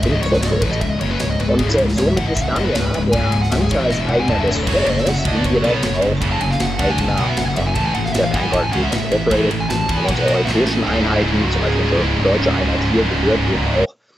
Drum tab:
CC |----------------|----------------|----------------|x---------------|
RD |x-x-x-x-x-x-x-x-|x-x-x-x-x-x-x-x-|x-x-x-x---------|--x-x-x-x-x-x-x-|
SD |---oo-------o---|---oo-------o---|---oo---o-------|---oo-------oo--|
T1 |----------------|----------------|----------o-----|----------------|
T2 |----------------|----------------|------------o---|----------------|
FT |----------------|----------------|--------------o-|----------------|
BD |o-----o-o-------|o-----o-o-------|o-----o---------|o-----o-o-------|

CC |----------------|----------------|----------------|----------------|
RD |x-x-x-x-x-x-x-x-|x-x-x-x-x-x-x-x-|x-x-x-x-x-x-----|----------------|
SD |---oo-------o---|---oo-------o---|----o-------o-o-|----------------|
T1 |----------------|----------------|----------------|----------------|
T2 |----------------|----------------|----------------|----------------|
FT |----------------|----------------|----------------|----------------|
BD |o-----o-o-------|o-----o-o-------|o-----o-o-------|----------------|

CC |----------------|
RD |----------------|
SD |----------------|
T1 |----------------|
T2 |----------------|
FT |----------------|
BD |----------------|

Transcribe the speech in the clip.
Incorporated. Und äh, somit ist dann ja der Anteilseigner des Fonds indirekt auch Eigner von der Vanguard Group Incorporated. Und unsere europäischen Einheiten, zum Beispiel unsere deutsche Einheit hier, gehört eben auch